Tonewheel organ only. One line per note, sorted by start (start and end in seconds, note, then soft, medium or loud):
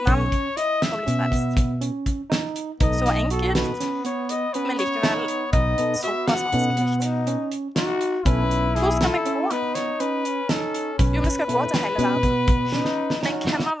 0.07 0.25 B2 medium
0.07 0.25 B3 medium
0.07 0.25 C#4 medium
0.07 0.25 A4 medium
2.80 2.98 B2 medium
2.80 2.98 B3 medium
2.80 2.98 D#4 soft
2.80 2.98 A4 medium
3.56 3.73 B2 medium
3.56 3.73 B3 medium
3.56 3.73 D#4 medium
3.56 3.73 A4 medium
5.79 5.96 B2 medium
5.79 5.96 B3 medium
5.79 5.96 D#4 medium
5.79 5.96 A4 medium
6.52 6.69 B2 medium
6.52 6.70 B3 medium
6.52 6.70 D#4 medium
6.52 6.70 A4 medium
8.26 8.43 B2 medium
8.26 8.44 B3 medium
8.26 8.43 C#4 medium
8.26 8.44 A4 medium
11.49 11.66 B2 medium
11.49 11.66 B3 medium
11.49 11.66 C#4 medium
11.49 11.66 A4 medium
11.99 12.16 B2 medium
11.99 12.16 B3 medium
11.99 12.16 C#4 medium
11.99 12.16 F#4 medium